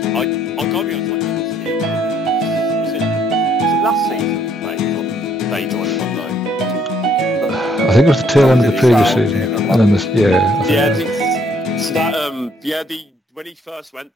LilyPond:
<<
  \new Staff \with { instrumentName = "Clean electric guitar" } { \time 4/4 \key e \major \tempo 4 = 201 r1 | r4. b'8 e''4. fis''8 | e''4. r8 e''4 fis''4 | gis''2 r2 |
r1 | r4. b'8 dis''4. fis''8 | cis''4 b'4 cis''4 e''8 e''8~ | e''1~ |
e''2~ e''8 gis''4 b'8 | cis''8 b'8 b'8 fis''8 e''4. r8 | e''8 r2. r8 | }
  \new Staff \with { instrumentName = "Steel-string acoustic guitar" } { \time 4/4 \key e \major <e, b, e gis b e'>8 <e gis b e'>8 <e gis b e'>8 <e gis b e'>8 <e, b, e gis b e'>8 <e gis b e'>8 <e gis b e'>8 <e gis b e'>8 | <a, e a cis' e'>8 <a cis' e'>8 <e a cis' e'>8 <a cis' e'>8 <a, e a cis' e'>8 <a cis' e'>8 <e a cis' e'>8 <a cis' e'>8 | <a, e a cis' e'>8 <a cis' e'>8 <e a cis' e'>8 <a cis' e'>8 <a, e a cis' e'>8 <a cis' e'>8 <e a cis' e'>8 <a cis' e'>8 | <e, b, e gis b e'>8 <e gis b e'>8 <e gis b e'>8 <e gis b e'>8 <e, b, e gis b e'>8 <e gis b e'>8 <e gis b e'>8 <e gis b e'>8 |
<e, b, e gis b e'>8 <e gis b e'>8 <e gis b e'>8 <e gis b e'>8 <e, b, e gis b e'>8 <e gis b e'>8 <e gis b e'>8 <e gis b e'>8 | <b, fis b dis' fis'>8 <b dis' fis'>8 <fis b dis' fis'>8 <b dis' fis'>8 <b, fis b dis' fis'>8 <b dis' fis'>8 <fis b dis' fis'>8 <b dis' fis'>8 | <a, e a cis' e'>8 <a cis' e'>8 <e a cis' e'>8 <a cis' e'>8 <a, e a cis' e'>8 <a cis' e'>8 <e a cis' e'>8 <a cis' e'>8 | <e, b, e gis b e'>8 <e gis b e'>8 <e gis b e'>8 <e gis b e'>8 <e, b, e gis b e'>8 <e gis b e'>8 <e gis b e'>8 <e gis b e'>8 |
<e, b, e gis b e'>8 <e gis b e'>8 <e gis b e'>8 <e gis b e'>8 <e, b, e gis b e'>8 <e gis b e'>8 <e gis b e'>8 <e gis b e'>8 | <e, b, e gis b e'>8 <e gis b e'>8 <e, b, e gis b e'>8 <e gis b e'>8 <e gis b e'>8 <e gis b e'>8 <e, b, e gis b e'>8 <e gis b e'>8 | <e, b, e gis b e'>8 r2. r8 | }
>>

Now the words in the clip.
I I gotta be honest. I didn't see it coming because was it was it last season that he was on that he joined them on loan in I think it was the tail end of the previous season, and then this. Yeah, I think yeah, that- the, so that um yeah the when he first went